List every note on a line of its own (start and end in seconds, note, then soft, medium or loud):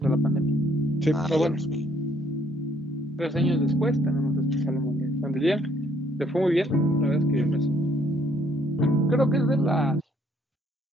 0.02 3.33 D3 medium
0.02 3.34 F#3 medium
0.06 3.35 A3 medium
0.06 3.36 C#4 medium
0.10 3.37 E4 medium
3.35 6.66 D3 medium
3.35 6.67 F#3 medium
3.39 6.68 A3 medium
3.39 6.69 B3 medium
3.43 6.70 C#4 medium
6.70 8.02 D3 medium
6.70 8.03 F#3 medium
6.70 8.03 A3 medium
6.70 8.04 C#4 medium
6.74 8.04 E4 medium
8.79 9.78 D3 medium
8.79 8.86 E3 medium
8.79 9.79 A3 medium
8.79 9.79 C#4 medium
8.83 9.82 F#3 medium
8.83 9.80 E4 medium